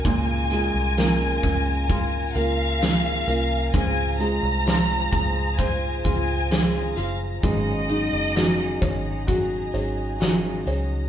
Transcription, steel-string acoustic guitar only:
\new Staff \with { instrumentName = "Steel-string acoustic guitar" } { \time 4/4 \key des \major \tempo 4 = 65 <des aes des' f' bes'>8 <des' f' bes'>8 <aes des' f' bes'>4 <aes des' f' bes'>8 <des' f' bes'>8 <des aes des' f' bes'>8 <des' f' bes'>8 | <des aes c' f' aes'>8 <c' f' aes'>8 <aes c' f' aes'>4 <aes c' f' aes'>8 <c' f' aes'>8 <des aes c' f' aes'>8 <c' f' aes'>8 | <aes, des ges des' ees' aes'>8 <ges des' ees' aes'>8 <aes, des ges des' ees' aes'>4 <ges des' ees' aes'>8 <ges des' ees' aes'>8 <aes, des ges des' ees' aes'>8 <ges des' ees' aes'>8 | }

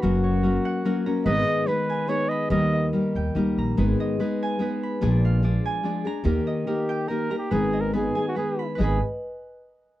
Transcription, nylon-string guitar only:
\new Staff \with { instrumentName = "Nylon-string guitar" } { \time 3/4 \key gis \minor \tempo 4 = 144 <fis, cis fis ais cis' fis'>4 <fis ais cis' fis'>4 <fis ais cis' fis'>8 <fis ais cis' fis'>8 | <gis, dis gis b dis' gis'>4 <gis b dis' gis'>4 <gis b dis' gis'>4 | <dis g ais dis' g'>4 <g ais dis' g'>4 <g ais dis' g'>4 | <gis, dis gis b dis' gis'>4 <gis b dis' gis'>4 <gis b dis' gis'>4 |
<ais, eis gis d' gis'>4 <eis gis d' gis'>4 <eis gis d' gis'>8 <gis d' gis'>8 | <dis ais dis' g'>4 <dis ais dis' g'>4 <dis ais dis' g'>8 <ais dis' g'>8 | <gis, dis gis b dis' gis'>4 <gis b dis' gis'>8 <gis b dis' gis'>8 <gis b dis' gis'>4 | <gis, dis gis b dis' gis'>8 r2 r8 | }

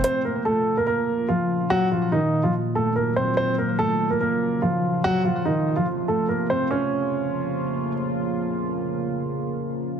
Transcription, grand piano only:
\new Staff \with { instrumentName = "Grand piano" } { \time 4/4 \key bes \minor \tempo 4 = 144 <c' c''>8 <bes bes'>8 <a a'>8. <bes bes'>16 <bes bes'>4 <f f'>4 | <ges ges'>8 <f f'>8 <ees ees'>8. <f f'>16 r8 <a a'>8 <bes bes'>8 <c' c''>8 | <c' c''>8 <bes bes'>8 <a a'>8. <bes bes'>16 <bes bes'>4 <f f'>4 | <ges ges'>8 <f f'>8 <ees ees'>8. <f f'>16 r8 <a a'>8 <bes bes'>8 <c' c''>8 |
des'2. r4 | r1 | }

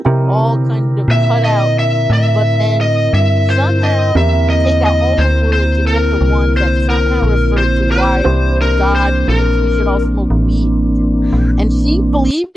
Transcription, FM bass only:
\new Staff \with { instrumentName = "FM bass" } { \clef bass \time 12/8 \key c \mixolydian \tempo 4. = 59 c4. bes,4. a,4. g,4. | e,4. d,4. c,4. bes,,4. | c,4. bes,,4. a,,4. bes,,4. | }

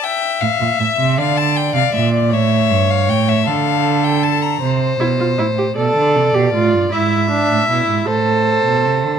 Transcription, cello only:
\new Staff \with { instrumentName = "Cello" } { \clef bass \time 6/8 \key a \phrygian \tempo 4. = 52 r8 a,16 bes,16 a,16 c16 d8. c16 bes,8 | a,8 g,8 a,8 d4. | c8 b,8 a,8 b,16 d16 c16 b,16 a,16 g,16 | gis,8. a,16 b,16 gis,16 a,8. b,16 c16 d16 | }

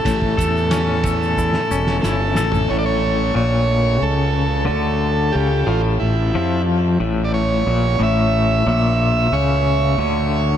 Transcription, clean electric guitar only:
\new Staff \with { instrumentName = "Clean electric guitar" } { \clef bass \time 4/4 \tempo 4 = 91 <a, cis' e' a'>8 a'8 cis'8 a'8 e'8 cis'8 e'8 a'8 | a,4 bes,4 cis4 d4 | cis8 a,8 a,8 f4 a,4 bes,8 | a,4 bes,4 cis4 d4 | }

